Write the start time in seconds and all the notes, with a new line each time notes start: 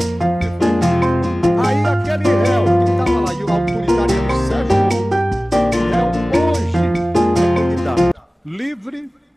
Already playing: F2 A#3 A#4 A#5
0.00 muted nylon-string guitar stroke, maracas
0.20 F3 F4 F5, maracas
0.41 F2, claves, maracas
0.61 G#3 A#3 D4 F4 G#4 G#5, maracas
0.81 C3 F3 G#3 C4 F4 F5, maracas
1.02 C4 C5 C6, claves, maracas
1.22 F3 G#3 C4 F4, maracas
1.43 G#2 F3 G#3 C4 F4 F5, maracas
1.63 G#3 G#4 G#5, muted nylon-string guitar stroke, claves, maracas
1.84 F4 F5 F6, maracas
2.04 G2, maracas
2.24 F3 G#3 C4 D4 F4 D5 D6, maracas
2.44 G3 B3 F4, claves, maracas
2.66 F3 F4 F5, maracas
2.85 G3 B3 F4, maracas
3.06 D2 B3 F4 B4 B5, claves, maracas
3.26 muted nylon-string guitar stroke, maracas
3.47 F3 F4 F5, maracas
3.67 C2, claves, maracas
3.88 A#3 B3 F4 A#4 A#5, maracas
4.08 C3 D#3 G3 A#3 C4 G4 G5, maracas
4.29 C4 C5 C6, claves, maracas
4.49 D#3 A#3 C4 G4, maracas
4.70 G2 D#3 G3 A#3 C4 G4 G5, maracas
4.91 A#3 A#4 A#5, muted nylon-string guitar stroke, claves, maracas
5.11 G4 G5 G6, maracas
5.31 A#1, maracas
5.52 D#3 A#3 C4 D4 G4 D5 D6, maracas
5.72 D3 A#3 D4 F4, claves, maracas
5.93 F3 F4 F5, maracas
6.13 D3 A#3 D4 F4, maracas
6.33 F2 A#3 D4 F4 A#4 A#5, claves, maracas
6.54 muted nylon-string guitar stroke, maracas
6.74 F3 F4 F5, maracas
6.94 F2, claves, maracas
7.14 G#3 A#3 D4 F4 G#4 G#5, maracas
7.35 C3 F3 G#3 C4 F4 F5, maracas
7.56 C4 C5 C6, claves, maracas
7.76 F3 G#3 C4 F4, maracas
7.97 C2 F3 G#3 C4 F4 F5, maracas